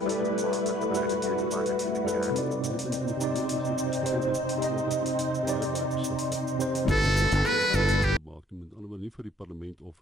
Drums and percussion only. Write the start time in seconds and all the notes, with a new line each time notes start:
0.09 open hi-hat, cabasa
0.25 cabasa
0.38 open hi-hat, cabasa
0.53 open hi-hat, cabasa
0.66 open hi-hat, cabasa
0.81 cabasa
0.95 cabasa
1.09 open hi-hat, cabasa
1.22 open hi-hat, cabasa
1.38 cabasa
1.51 cabasa
1.66 open hi-hat, cabasa
1.79 open hi-hat, cabasa
1.95 cabasa
2.08 cabasa
2.23 open hi-hat, cabasa
2.36 open hi-hat, cabasa
2.51 cabasa
2.64 open hi-hat, cabasa
2.79 open hi-hat, cabasa
2.92 open hi-hat, cabasa
3.08 cabasa
3.21 cabasa
3.36 open hi-hat, cabasa
3.49 open hi-hat, cabasa
3.65 cabasa
3.78 cabasa
3.93 open hi-hat, cabasa
4.06 open hi-hat, cabasa
4.22 cabasa
4.35 cabasa
4.49 open hi-hat, cabasa
4.62 open hi-hat, cabasa
4.78 cabasa
4.91 open hi-hat, cabasa
5.06 open hi-hat, cabasa
5.19 open hi-hat, cabasa
5.35 cabasa
5.47 open hi-hat, cabasa
5.62 open hi-hat, cabasa
5.75 open hi-hat, cabasa
5.91 cabasa
6.04 cabasa
6.19 open hi-hat, cabasa
6.32 open hi-hat, cabasa
6.48 cabasa
6.60 cabasa
6.75 open hi-hat, cabasa
6.88 kick, open hi-hat, crash, cabasa
7.04 cabasa
7.17 open hi-hat, cabasa
7.32 open hi-hat, cabasa
7.45 cross-stick, open hi-hat, cabasa
7.61 cabasa
7.74 cabasa
7.89 open hi-hat, cabasa
8.01 kick, open hi-hat, cabasa